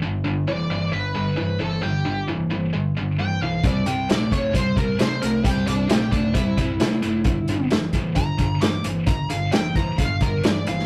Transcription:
<<
  \new Staff \with { instrumentName = "Lead electric guitar" } { \time 4/4 \key c \major \tempo 4 = 133 r4 d''4 b'4. a'8 | g'4 r2 g''8 f''8 | d''8 g''8 d''8 cis''8 c''8 bes'8 c''8 bes'8 | g'8 d'8 g'8 d'8 e'2~ |
e'4 r4 bes''4 d'''8 r8 | bes''8 f''8 g''8 bes''8 f''8 bes'8 d''8 f''8 | }
  \new Staff \with { instrumentName = "Distorted electric guitar" } { \clef bass \time 4/4 \key c \major <g, d>8 <g, d>8 <g, e>8 <g, e>8 <g, d>8 <g, d>8 <g, e>8 <g, e>8 | <g, d>8 <g, d>8 <g, e>8 <g, e>8 <g, d>8 <g, d>8 <g, e>8 <g, e>8 | <c g>8 <c g>8 <c a>8 <c a>8 <c g>8 <c g>8 <c a>8 <c a>8 | <c g>8 <c g>8 <c a>8 <c a>8 <c g>8 <c g>8 <c a>8 <c a>8 |
<g, d>8 <g, d>8 <g, e>8 <g, e>8 <g, d>8 <g, d>8 <g, e>8 <g, e>8 | <g, d>8 <g, d>8 <g, e>8 <g, e>8 <g, d>8 <g, d>8 <g, e>8 <g, e>8 | }
  \new Staff \with { instrumentName = "Picked electric bass" } { \clef bass \time 4/4 \key c \major g,,8 g,,8 f,,8 g,,8 g,,8 g,,8 g,8 g,,8 | g,,8 g,,8 f,,8 g,,8 g,,8 g,,8 g,8 b,,8 | c,8 c,8 bes,,8 c,8 c,8 c,8 c8 c,8 | r8 c,8 bes,,8 c,8 c,8 c,8 c8 fis,,8 |
g,,8 g,,8 f,,8 g,,8 g,,8 g,,8 g,8 g,,8 | g,,8 g,,8 r8 g,,8 g,,8 g,,8 g,8 g,,8 | }
  \new DrumStaff \with { instrumentName = "Drums" } \drummode { \time 4/4 r4 r4 r4 r4 | r4 r4 r4 r4 | <hh bd>8 hh8 <hh sn>8 <hh bd>8 <hh bd>8 <hh bd>8 <hh sn>8 hh8 | <hh bd>8 hh8 <hh sn>8 <hh bd>8 <hh bd>8 <hh bd>8 <hh sn>8 hh8 |
<hh bd>8 hh8 <hh sn>8 <hh bd>8 <hh bd>8 <hh bd>8 <hh sn>8 hh8 | <hh bd>8 hh8 <hh sn>8 <hh bd>8 <hh bd>8 <hh bd>8 <hh sn>8 hh16 sn16 | }
>>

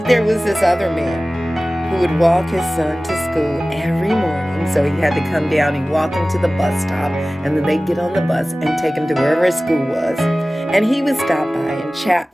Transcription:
<<
  \new Staff \with { instrumentName = "Grand piano" } { \time 4/4 \key e \lydian \tempo 4 = 59 << { dis''8 e''4 fis''4 fis''8 e''4 | fis''4 gis''4 ais''4. r8 | r8 fis''8 e''4 dis''4 cis''4 | } \\ { gis'2 r2 | b'2 cis''2 | r4 <gis' b'>4 gis'4 <e' gis'>4 | } >> }
  \new Staff \with { instrumentName = "Clean electric guitar" } { \time 4/4 \key e \lydian <e gis'>8 e'8 b8 fis'16 gis'16 b8 gis'8 e'8 gis'8 | <fis fis'>8 cis'8 b8 fis'8 fis8 gis'8 cis'8 gis'8 | b8 e'8 b8 e'8 cis'8 gis'8 e'8 cis'8 | }
  \new Staff \with { instrumentName = "Steel-string acoustic guitar" } { \time 4/4 \key e \lydian << { <b e' gis'>16 gis'8 e'8 gis'8 gis'16 gis'16 gis'8 e'8 gis'8. | fis'16 cis'8 b8 cis'8 fis'16 gis'16 cis'8 ais8 cis'8 gis'16 | r8 e'8 gis'4 <cis' e' gis'>8 e'8 gis'4 | } \\ { e8 b8 b,8 b8 e8 b8 b,8 dis16 e16 | fis,8 fis8 cis8 fis8 fis,8 fis8 cis8 fis8 | e4. b8 e4. cis'8 | } >> }
  \new Staff \with { instrumentName = "Cello" } { \clef bass \time 4/4 \key e \lydian e,1 | fis,2 fis,2 | r1 | }
>>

